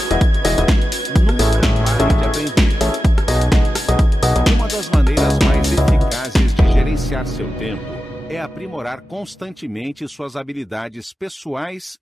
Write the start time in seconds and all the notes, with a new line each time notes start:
Already playing: C#4 F#4 B4 G#6
0.01 D#5
0.11 E1 E3 B3 E4 F#4 G#4 D#5, closed hi-hat
0.21 kick, closed hi-hat
0.34 closed hi-hat
0.45 E1 E3 B3 E4 F#4 G#4 D#5, open hi-hat
0.58 E1 E3 B3 E4 F#4 G#4 D#5, closed hi-hat
0.68 kick, snare, closed hi-hat
0.82 closed hi-hat
0.92 open hi-hat
1.05 closed hi-hat
1.16 kick, closed hi-hat
1.29 cross-stick, closed hi-hat
1.39 A1 A2 C#4 E4 G#4 A4 E5, open hi-hat
1.53 closed hi-hat
1.63 A1 A2 C#4 E4 G#4 A4 E5, kick, snare, closed hi-hat
1.76 closed hi-hat
1.86 open hi-hat
2.00 A1 A2 C#4 E4 G#4 A4 E5, closed hi-hat
2.10 A1 A2 C#4 E4 G#4 A4 E5, kick, closed hi-hat
2.23 closed hi-hat
2.34 open hi-hat
2.47 closed hi-hat
2.57 kick, snare, closed hi-hat
2.71 closed hi-hat
2.81 A1 C#4 E4 G#4 A4 E5, open hi-hat
2.94 closed hi-hat
3.05 C#4, kick, closed hi-hat
3.18 cross-stick, closed hi-hat
3.28 B1 B2 B3 D#4 F#4 G#4 D#5, open hi-hat
3.41 closed hi-hat
3.52 B1 B2 B3 D#4 F#4 G#4 D#5, kick, snare, closed hi-hat
3.65 closed hi-hat
3.75 cross-stick, open hi-hat
3.88 B1 B2 B3 D#4 F#4 G#4 D#5, closed hi-hat
3.99 kick, closed hi-hat
4.12 closed hi-hat
4.22 B1 B2 B3 D#4 F#4 G#4 D#5, open hi-hat
4.36 B1 B2 B3 D#4 F#4 G#4 D#5, closed hi-hat
4.46 kick, snare, closed hi-hat
4.59 closed hi-hat
4.70 open hi-hat
4.83 closed hi-hat
4.93 kick, closed hi-hat
5.07 cross-stick, closed hi-hat
5.17 C#2 C#3 C#4 E4 F#4 B4 D#5, open hi-hat
5.30 closed hi-hat
5.41 C#2 C#3 C#4 E4 F#4 B4 D#5, kick, snare, closed hi-hat
5.54 closed hi-hat
5.64 open hi-hat
5.77 C#2 C#3 C#4 E4 F#4 B4 D#5, closed hi-hat
5.88 C#2 C#3 C#4 E4 F#4 B4 D#5, kick, closed hi-hat
6.01 closed hi-hat
6.11 open hi-hat
6.25 closed hi-hat
6.35 kick, snare, closed hi-hat
6.48 closed hi-hat
6.59 E1 B3 C#4 E4 F#4 G#4 D#5, kick, impact
6.67 F#4
6.98 B4
7.04 D#5